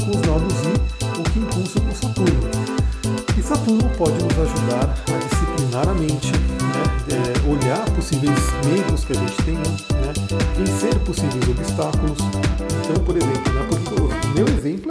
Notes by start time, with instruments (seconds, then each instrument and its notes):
Already playing: string section E6
0.00 shaker
0.13 fingered electric bass A2, analog polysynth A3 C4 G4 B4, closed hi-hat, shaker
0.24 fingered electric bass A1, kick, snare, closed hi-hat, shaker
0.39 analog polysynth A3 C4 G4 B4, closed hi-hat, shaker
0.50 fingered electric bass A2, open hi-hat, ride, shaker
0.64 analog polysynth A3 C4 G4 B4, closed hi-hat, shaker
0.75 fingered electric bass A1, kick, closed hi-hat, shaker
0.89 closed hi-hat, shaker
1.00 fingered electric bass A2, analog polysynth A3 C4 G4 B4, open hi-hat, ride, shaker
1.15 closed hi-hat, shaker
1.26 fingered electric bass A1, kick, snare, closed hi-hat, shaker
1.40 analog polysynth A3 C4 G4 B4, shaker
1.51 fingered electric bass A2, open hi-hat, ride, shaker
1.66 closed hi-hat, shaker
1.77 fingered electric bass A1, analog polysynth A3 C4 G4 C5, kick, closed hi-hat, shaker
1.91 closed hi-hat, shaker
2.02 fingered electric bass A2, open hi-hat, ride, shaker
2.16 fingered electric bass A2, analog polysynth A3 C4 G4 B4, closed hi-hat, shaker
2.27 fingered electric bass A1, kick, snare, closed hi-hat, shaker
2.42 analog polysynth A3 C4 G4 B4, closed hi-hat, shaker
2.53 fingered electric bass A2, open hi-hat, ride, shaker
2.67 analog polysynth A3 C4 G4 B4, closed hi-hat, shaker
2.78 fingered electric bass A1, kick, closed hi-hat, shaker
2.92 closed hi-hat, shaker
3.04 fingered electric bass A2, analog polysynth A3 C4 G4 B4, open hi-hat, ride, shaker
3.18 muted fingered electric bass stroke, closed hi-hat, shaker
3.29 fingered electric bass A1, kick, snare, closed hi-hat, shaker
3.44 analog polysynth A3 C4 G4 B4, shaker
3.55 fingered electric bass A2, open hi-hat, ride, shaker
3.69 closed hi-hat, shaker
3.80 fingered electric bass A1, analog polysynth A3 C4 G4 C5, kick, closed hi-hat, shaker
3.94 closed hi-hat, shaker
4.05 fingered electric bass A2, analog polysynth A3 C4 G4 B4, open hi-hat, ride, shaker
4.19 fingered electric bass A2, analog polysynth A3 C4 G4 D5, closed hi-hat, shaker
4.31 fingered electric bass A1, kick, snare, closed hi-hat, shaker
4.45 analog polysynth A3 C4 G4 B4, closed hi-hat, shaker
4.56 fingered electric bass A2, open hi-hat, ride, shaker
4.70 closed hi-hat, shaker
4.82 fingered electric bass C2, string section E6, kick, closed hi-hat, shaker
4.96 closed hi-hat, shaker
5.07 fingered electric bass C3, analog polysynth G3 C4 E4 B4, trumpet section A4, open hi-hat, ride, shaker
5.21 closed hi-hat, shaker
5.32 fingered electric bass C2, trumpet section G4, kick, snare, closed hi-hat, shaker
5.46 analog polysynth G3 C4 E4 B4, shaker
5.58 fingered electric bass C3, open hi-hat, ride, shaker
5.72 closed hi-hat, shaker
5.83 fingered electric bass C2, analog polysynth G3 C4 E4 C5, kick, closed hi-hat, shaker
5.98 closed hi-hat, shaker
6.09 fingered electric bass C3, open hi-hat, ride, shaker
6.23 fingered electric bass C3, analog polysynth G3 C4 E4 B4, closed hi-hat, shaker
6.34 fingered electric bass C2, kick, snare, closed hi-hat, shaker
6.48 analog polysynth G3 C4 E4 B4, closed hi-hat, shaker
6.60 fingered electric bass C3, trumpet section G4, open hi-hat, ride, shaker
6.74 analog polysynth G3 C4 E4 B4, closed hi-hat, shaker
6.85 fingered electric bass C2, kick, closed hi-hat, shaker
6.99 closed hi-hat, shaker
7.10 fingered electric bass C3, analog polysynth G3 C4 E4 B4, open hi-hat, ride, shaker
7.25 muted fingered electric bass stroke, closed hi-hat, shaker
7.35 fingered electric bass C2, kick, snare, closed hi-hat, shaker
7.50 analog polysynth G3 C4 E4 B4, shaker
7.61 fingered electric bass C3, trumpet section A4, open hi-hat, ride, shaker
7.76 closed hi-hat, shaker
7.86 fingered electric bass C2, analog polysynth G3 C4 E4 C5, kick, closed hi-hat, shaker
8.01 closed hi-hat, shaker
8.12 fingered electric bass C3, open hi-hat, ride, shaker
8.26 fingered electric bass C3, analog polysynth G3 C4 E4 B4, trumpet section G4, closed hi-hat, shaker
8.37 fingered electric bass C2, kick, snare, closed hi-hat, shaker
8.52 analog polysynth G3 C4 E4 B4, closed hi-hat, shaker
8.63 fingered electric bass C3, trumpet section E4, open hi-hat, ride, shaker
8.77 analog polysynth G3 C4 E4 B4, closed hi-hat, shaker
8.89 fingered electric bass G1, kick, closed hi-hat, shaker
9.03 closed hi-hat, shaker
9.14 fingered electric bass G2, analog polysynth G3 D4 E4 B4, open hi-hat, ride, shaker
9.28 closed hi-hat, shaker
9.39 fingered electric bass G1, kick, snare, closed hi-hat, shaker
9.54 analog polysynth G3 D4 E4 B4, shaker
9.65 fingered electric bass G2, open hi-hat, ride, shaker
9.79 closed hi-hat, shaker
9.90 fingered electric bass G1, analog polysynth G3 D4 E4 D5, kick, closed hi-hat, shaker
10.04 closed hi-hat, shaker
10.15 fingered electric bass G2, open hi-hat, ride, shaker
10.29 fingered electric bass G2, analog polysynth G3 D4 E4 B4, closed hi-hat, shaker
10.41 fingered electric bass G1, kick, snare, closed hi-hat, shaker
10.55 analog polysynth G3 D4 E4 B4, closed hi-hat, shaker
10.66 fingered electric bass G2, open hi-hat, ride, shaker
10.80 analog polysynth G3 D4 E4 B4, closed hi-hat, shaker
10.92 fingered electric bass G1, kick, closed hi-hat, shaker
11.06 closed hi-hat, shaker
11.17 fingered electric bass G2, analog polysynth G3 D4 E4 B4, open hi-hat, ride, shaker
11.31 muted fingered electric bass stroke, closed hi-hat, shaker
11.42 fingered electric bass G1, kick, snare, closed hi-hat, shaker
11.57 analog polysynth G3 D4 E4 B4, closed hi-hat, shaker
11.68 fingered electric bass G2, open hi-hat, ride, shaker
11.82 closed hi-hat, shaker
11.93 fingered electric bass G1, analog polysynth G3 D4 E4 D5, kick, closed hi-hat, shaker
12.07 closed hi-hat, shaker
12.19 fingered electric bass G2, analog polysynth G3 D4 E4 B4, open hi-hat, ride, shaker
12.33 fingered electric bass G2, analog polysynth G3 D4 E4 E5, closed hi-hat, shaker
12.44 fingered electric bass G1, kick, snare, closed hi-hat, shaker
12.58 analog polysynth G3 D4 E4 B4, closed hi-hat, shaker
12.70 fingered electric bass G2, open hi-hat, ride, shaker
12.84 closed hi-hat, shaker
12.95 fingered electric bass A1, synth arpeggio sound G3, string section D6, kick, closed hi-hat, maracas, shaker
13.09 synth arpeggio sound A3, closed hi-hat, high conga, shaker
13.21 fingered electric bass A2, analog polysynth A3 C4 G4 B4, synth arpeggio sound B3, trumpet section A4, open hi-hat, ride, maracas, shaker
13.35 synth arpeggio sound C4, closed hi-hat, low conga, maracas, shaker
13.46 fingered electric bass A1, synth arpeggio sound E4, trumpet section G4, kick, snare, closed hi-hat, high conga, maracas, shaker
13.60 synth arpeggio sound G3, analog polysynth A3 C4 G4 B4, shaker
13.72 fingered electric bass A2, synth arpeggio sound A3, open hi-hat, ride, maracas, shaker
13.86 synth arpeggio sound B3, closed hi-hat, high conga, maracas, shaker
13.97 fingered electric bass A1, analog polysynth A3 C4 G4 C5, synth arpeggio sound C4, kick, closed hi-hat, maracas, shaker
14.11 trumpet section E4, synth arpeggio sound E4, closed hi-hat, low conga, shaker
14.22 fingered electric bass A2, synth arpeggio sound G3, open hi-hat, ride, muted conga, maracas, shaker
14.36 fingered electric bass A2, analog polysynth A3 C4 G4 B4, synth arpeggio sound A3, closed hi-hat, high conga, maracas, shaker
14.48 fingered electric bass A1, synth arpeggio sound B3, kick, snare, closed hi-hat, shaker, maracas